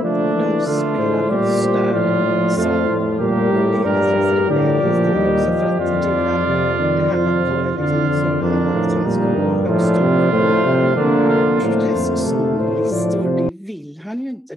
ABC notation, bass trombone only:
X:1
M:3/4
L:1/8
Q:1/4=93
K:Fmix
V:1 name="Bass trombone" clef=bass
F, =E, D, A,, B,,2 | A,,2 F,, A,, B,, A,, | G,, G,, A,, B,, E,, z | F,,4 F,,2 |
F,,2 F,, A,, B,, G,, | A,, C, A,, C, D,2 | A,, F,, C, A,, A,, C, |]